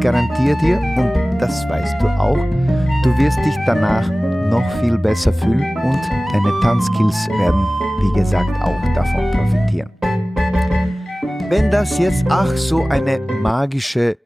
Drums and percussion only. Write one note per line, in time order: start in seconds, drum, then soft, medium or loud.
0.12 high conga soft
0.12 claves medium
0.30 high conga soft
0.46 high conga medium
0.64 high conga soft
0.64 low conga medium
0.64 claves medium
0.81 high conga soft
0.81 low conga medium
0.98 high conga soft
1.15 high conga medium
1.15 claves medium
1.32 high conga medium
1.49 high conga soft
1.66 high conga soft
1.83 high conga medium
1.83 claves medium
2.00 high conga soft
2.17 high conga soft
2.34 high conga soft
2.34 claves medium
2.52 high conga soft
2.69 high conga medium
2.86 high conga soft
2.86 claves medium
3.04 high conga soft
3.20 high conga medium
3.38 high conga soft
3.38 low conga medium
3.38 claves medium
3.55 high conga soft
3.55 low conga medium
3.72 high conga soft
3.89 high conga medium
3.89 claves medium
4.06 high conga medium
4.24 high conga soft
4.41 high conga soft
4.57 high conga medium
4.57 claves medium
4.74 high conga soft
4.92 high conga soft
5.08 high conga soft
5.08 claves medium
5.26 high conga soft
5.43 high conga medium
5.59 high conga soft
5.59 claves medium
5.78 high conga soft
5.94 high conga loud
6.11 high conga soft
6.11 low conga medium
6.11 claves medium
6.28 high conga soft
6.28 low conga medium
6.45 high conga soft
6.62 high conga medium
6.62 claves medium
6.79 high conga medium
6.96 high conga soft
7.13 high conga soft
7.30 high conga medium
7.30 claves medium
7.64 high conga soft
7.81 high conga soft
7.81 claves medium
7.98 high conga soft
8.15 high conga medium
8.32 high conga soft
8.32 claves medium
8.50 high conga soft
8.66 high conga medium
8.83 high conga soft
8.83 low conga medium
8.83 claves medium
9.00 high conga soft
9.00 low conga medium
9.17 high conga soft
9.34 high conga medium
9.34 claves medium
9.52 high conga medium
10.03 high conga medium
10.03 claves medium
10.37 high conga medium
10.37 claves loud
10.54 high conga medium
10.54 claves medium
10.71 high conga medium
10.71 claves loud
11.06 high conga soft
11.06 claves medium
11.23 high conga soft
11.40 high conga medium
11.57 high conga soft
11.57 low conga medium
11.57 claves medium
11.75 high conga soft
11.75 low conga medium
11.93 high conga soft
12.09 high conga medium
12.09 claves medium
12.27 high conga medium
12.43 high conga soft
12.60 high conga soft
12.77 high conga soft
12.77 claves medium
12.95 high conga soft
13.11 high conga soft
13.28 high conga soft
13.28 claves medium
13.46 high conga soft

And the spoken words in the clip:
garantiere dir, und das weißt du auch, du wirst dich danach noch viel besser fühlen und deine Tanzskills werden, wie gesagt, auch davon profitieren. Wenn das jetzt ach so eine magische